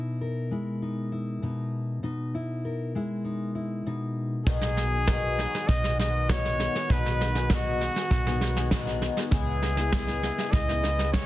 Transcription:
Already playing: steel-string acoustic guitar B2 D#4 E4 G#4
0.21 steel-string acoustic guitar A#4
0.51 steel-string acoustic guitar G#3 E4
0.82 steel-string acoustic guitar D#4
1.12 steel-string acoustic guitar E4
1.42 steel-string acoustic guitar B2 D#4
2.03 steel-string acoustic guitar B2 D#4
2.35 steel-string acoustic guitar E4
2.65 steel-string acoustic guitar A#4
2.95 steel-string acoustic guitar G#3 E4
3.25 steel-string acoustic guitar D#4
3.55 steel-string acoustic guitar E4
3.86 steel-string acoustic guitar B2 D#4
4.46 fingered electric bass B1, twelve-string acoustic guitar B2 D#3 F#3 B3 D#4 G#4, brass ensemble D#3 G#3 B3 F#4, trumpet G#4, kick, snare
4.61 snare
4.77 snare
4.93 twelve-string acoustic guitar F#3 B3 D#4 G#4
5.07 twelve-string acoustic guitar B2 D#3 F#3 B3 D#4 G#4, kick, snare, tambourine
5.38 twelve-string acoustic guitar F#3 B3 D#4 G#4, snare
5.55 snare
5.68 fingered electric bass B1, trumpet D#5, kick, snare
5.84 twelve-string acoustic guitar F#3 B3 D#4 G#4, snare
5.99 twelve-string acoustic guitar F#3 B3 D#4 G#4, trumpet D#5, snare
6.29 twelve-string acoustic guitar B2 D#3 F#3 B3 D#4 G#4, trumpet C#5, kick, snare, tambourine
6.45 snare
6.60 snare
6.75 twelve-string acoustic guitar F#3 B3 D#4 G#4, snare
6.90 fingered electric bass B1, twelve-string acoustic guitar B2 D#3 F#3 B3 D#4 G#4, trumpet B4, kick, snare
7.06 snare
7.21 snare
7.35 twelve-string acoustic guitar F#3 B3 D#4 G#4, snare
7.50 twelve-string acoustic guitar B2 D#3 F#3 B3 D#4 G#4, trumpet F#4, kick, snare, tambourine
7.81 twelve-string acoustic guitar F#3 B3 D#4 G#4, snare
7.96 twelve-string acoustic guitar F#3 B3 D#4 G#4, snare
8.11 fingered electric bass B1, kick, snare
8.27 twelve-string acoustic guitar F#3 B3 D#4 G#4, snare
8.41 twelve-string acoustic guitar F#3 B3 D#4 G#4, snare
8.56 twelve-string acoustic guitar F#3 B3 D#4 G#4, snare
8.71 twelve-string acoustic guitar B2 D#3 F#3 B3 D#4 G#4, kick, snare, tambourine
8.87 snare
9.02 snare
9.17 twelve-string acoustic guitar F#3 B3 D#4 G#4, snare
9.31 fingered electric bass C#2, twelve-string acoustic guitar C#3 G#3 B3 E4 G#4, brass ensemble C#3 E4, trumpet G#4, kick, snare
9.62 snare
9.76 twelve-string acoustic guitar B3 E4 G#4, snare
9.92 twelve-string acoustic guitar C#3 G#3 B3 E4 G#4, kick, snare, tambourine
10.07 snare
10.23 twelve-string acoustic guitar G#3 B3 E4 G#4, snare
10.38 twelve-string acoustic guitar B3 E4 G#4, snare
10.52 fingered electric bass C#2, trumpet D#5, kick, snare
10.68 twelve-string acoustic guitar B3 E4 G#4, snare
10.82 twelve-string acoustic guitar G#3 B3 E4 G#4, snare
10.99 snare
11.13 twelve-string acoustic guitar C#3 G#3 B3 E4 G#4, trumpet C#5, kick, snare, tambourine

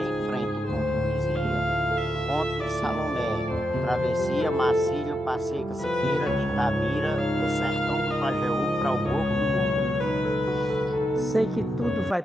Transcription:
Already playing: grand piano C#2 G#2 G#3 C4 D#4 F4, viola G#4
0.19 grand piano G#3
0.43 grand piano G#2
0.67 grand piano D2, viola C5
0.94 grand piano A2
1.19 grand piano F3
1.36 viola F5
1.44 grand piano A3
1.67 grand piano E4
1.91 grand piano A4
1.98 viola E5
2.14 grand piano F4
2.37 grand piano A4
2.60 grand piano E4, viola D5
2.82 grand piano A3
3.05 grand piano F3
3.28 grand piano A2
3.50 grand piano F2, viola C5
3.74 grand piano C3
3.96 grand piano F3
4.18 grand piano G3
4.41 grand piano E4, viola A4
4.64 grand piano A4
4.87 grand piano F4
5.09 grand piano A4
5.33 grand piano E4
5.57 grand piano G3
5.80 grand piano F3, viola B4
6.03 grand piano C3
6.26 grand piano C#2, viola C#5
6.49 grand piano G#2
6.72 grand piano F3
6.94 grand piano G#3
7.18 grand piano D#4, viola F5
7.41 grand piano A#4
7.64 grand piano F4
7.87 grand piano A#4
8.10 grand piano D#4, viola D#5
8.35 grand piano G#3
8.59 grand piano F3
8.81 grand piano G#2
9.05 grand piano C#2, viola C#5
9.30 grand piano B2
9.54 grand piano F#3
9.77 grand piano B3
10.00 grand piano D#4, viola B4
10.25 grand piano A4
10.47 grand piano F#4
10.70 grand piano A4
10.92 grand piano D#4, viola A4
11.15 grand piano B3
11.37 grand piano F#3
11.59 grand piano B2
11.83 grand piano F#2, viola C#5
12.06 grand piano C#3

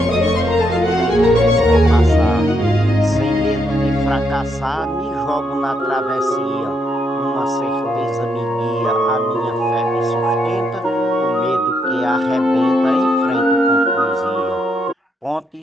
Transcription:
Already playing: double bass section F1, cello section F2, violin section F5
0.00 violin section C#6
0.09 viola section A3 A4, french horn section D#5, violin section D#6
0.14 violin section D#5
0.21 french horn section C#5, violin section C#6
0.33 viola section C4 C5, french horn section C5, violin section C6
0.37 violin section F5
0.47 french horn section A#4, violin section A#5
0.59 viola section A3 A4, french horn section A4, violin section D#5 A5
0.71 french horn section F4, violin section F5
0.83 viola section C4 C5, french horn section F#4, violin section F#5
0.88 violin section F5
1.09 double bass section A#1, cello section A#2, viola section A#3 A#4, french horn section G#4, violin section C#5 G#5
1.23 french horn section A#4, violin section A#5
1.35 viola section C#4 C#5, french horn section C#5, violin section F5 C#6
1.48 french horn section C#5, violin section C#6
1.59 double bass section D#2, cello section D#2, viola section A#3 A#4, french horn section A#4, violin section F#5 A#5
1.73 french horn section G#4, violin section G#5
1.84 french horn section F#4, violin section F5 F#5
1.97 french horn section F4, violin section F5
2.09 double bass section F#1, cello section F#2, viola section A#3 A#4, french horn section D#4, violin section D#5
2.22 french horn section C#4, violin section C#5
2.36 french horn section D#4, violin section D#5
2.47 french horn section F#4, violin section F#5
2.60 double bass section G#1, cello section G#2, viola section C4 G#4, french horn section F4, violin section D#5 F5
2.87 french horn section D#4, violin section D#5
3.13 double bass section C#2, cello section C#3, viola section C#4 G#4, french horn section D#4, violin section D#5 F5
3.69 french horn section C#4, viola section C#4 G#4, violin section C#5 F5
4.76 bassoon C#3, clarinet F4, cor anglais G#4, flute section G#5
5.28 flute section C#6
5.67 flute section D#6
5.79 bassoon C3, clarinet F#4, flute section F6
6.05 flute section D#6
6.30 bassoon C#3, clarinet F4, flute section C#6
6.57 flute section C6
6.82 flute section A#5
6.96 flute section G#5
7.08 flute section C#6
7.23 flute section C6
7.35 flute section A#5
7.60 flute section G#5
7.84 bassoon A#2, cor anglais C#5, flute section F5
8.34 flute section A#5
8.72 flute section C6
8.83 bassoon A2, cor anglais D#5, flute section C#6
9.09 flute section C6
9.34 bassoon A#2, clarinet F4, cor anglais C#5, flute section A#5
9.59 flute section G#5
9.85 flute section F#5
9.98 flute section F5
10.09 flute section A#5
10.24 flute section G#5
10.35 flute section F#5
10.60 flute section F5
10.84 bassoon F#3, clarinet D#4, cor anglais A#4, flute section A#5
11.08 flute section C#6
11.34 flute section D#6
11.71 flute section F6
11.83 bassoon F3, clarinet C4, cor anglais A4, flute section F#6
12.09 flute section F6
12.35 flute section C6
12.59 flute section C#6
12.85 flute section D#6
13.22 flute section F6
13.34 bassoon A#3, clarinet C#4, cor anglais A#4, flute section F#6
13.59 flute section F6
13.84 bassoon F#3, clarinet F4, cor anglais A#4, flute section F#6
13.98 flute section D#6
14.09 flute section F6
14.22 flute section D#6
14.35 clarinet F4, cor anglais A#4, flute section C#6
14.48 flute section C6
14.59 flute section A#5
14.73 flute section C#6
14.86 bassoon C3, clarinet E4, cor anglais A#4, flute section C6

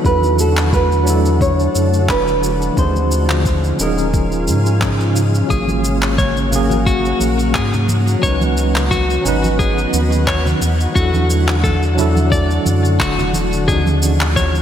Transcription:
Already playing: ambient pad D3 A3 F#4
0.01 sub bass E2, tine electric piano F#3 D4, kick
0.05 tine electric piano E4 A4, nylon-string guitar B4, shaker
0.23 shaker
0.39 nylon-string guitar A4, shaker
0.57 clap, shaker
0.73 nylon-string guitar B4, kick, shaker
0.92 shaker
1.03 tine electric piano F#3 D4, shaker
1.08 tine electric piano E4 A4
1.25 shaker
1.41 nylon-string guitar C#5, kick, shaker
1.60 shaker
1.75 sub bass F#2, shaker
1.94 shaker
2.09 sub bass E1, nylon-string guitar B4, kick, clap, shaker
2.28 shaker
2.44 shaker
2.62 shaker
2.74 sub bass D#2, ambient pad C#3 G#3 F4, tine electric piano F3 C#4, kick, shaker
2.78 tine electric piano D#4 G#4, nylon-string guitar C5
2.96 shaker
3.12 shaker
3.30 clap, shaker
3.46 kick, shaker
3.64 shaker
3.76 sub bass D#1, tine electric piano F3 C#4, shaker
3.81 tine electric piano D#4 G#4, nylon-string guitar A#4
3.98 shaker
4.14 kick, shaker
4.32 shaker
4.48 sub bass G#2, shaker
4.66 shaker
4.80 tine electric piano F3 C#4 D#4 G#4, kick, clap, shaker
5.00 shaker
5.16 shaker
5.35 shaker
5.47 sub bass G#1, tine electric piano F#3 A#3, ambient pad A#3 F#4, clean electric guitar G#4, kick, shaker
5.51 tine electric piano C#4 G#4
5.68 high conga, shaker
5.84 shaker
6.02 clap, shaker
6.18 clean electric guitar C#5, kick, high conga, shaker
6.37 shaker
6.49 tine electric piano F#3 A#3, low conga, shaker
6.53 tine electric piano C#4 G#4
6.71 high conga, shaker
6.86 clean electric guitar F#4, kick, shaker
7.05 shaker
7.20 sub bass A#1, high conga, shaker
7.39 shaker
7.55 sub bass G#2, clean electric guitar G#4, kick, clap, shaker
7.73 low conga, shaker
7.88 high conga, shaker
8.08 shaker
8.19 sub bass C#2, ambient pad D#3 B3, tine electric piano F#3 C#4, clean electric guitar C#5, kick, shaker
8.24 tine electric piano D#4 B4
8.41 high conga, shaker
8.57 shaker
8.76 clap, shaker
8.91 clean electric guitar F#4, kick, high conga, shaker
9.10 shaker
9.22 sub bass G#1, tine electric piano F#3 C#4, low conga
9.26 tine electric piano D#4 B4, shaker
9.44 high conga, shaker
9.59 clean electric guitar G#4, kick, shaker
9.78 shaker
9.93 sub bass D#2, high conga, shaker
10.12 shaker
10.27 clean electric guitar C#5, kick, clap, shaker
10.46 low conga, shaker
10.61 sub bass E2, ambient pad D3 A3, high conga, shaker
10.80 shaker
10.92 sub bass E2, tine electric piano F#3 D4, clean electric guitar F#4, kick, shaker
10.97 tine electric piano E4 A4
11.14 high conga, shaker
11.30 shaker
11.48 clap, shaker
11.64 clean electric guitar A4, kick, high conga, shaker
11.83 shaker
11.94 tine electric piano F#3 D4, low conga, shaker
11.99 tine electric piano E4 A4
12.16 high conga, shaker
12.32 clean electric guitar D5, kick, shaker
12.51 shaker
12.66 sub bass F#2, high conga, shaker
12.85 shaker
13.00 sub bass E1, clean electric guitar F#4, kick, clap, shaker
13.19 low conga, shaker
13.34 high conga, shaker
13.53 shaker
13.65 sub bass D#2, ambient pad C#3 G#3 F4, tine electric piano F3 C#4, clean electric guitar G#4, kick, shaker
13.69 tine electric piano D#4 G#4
13.86 high conga, shaker
14.03 shaker
14.21 clap, shaker
14.36 clean electric guitar C#5, kick, high conga, shaker
14.55 shaker

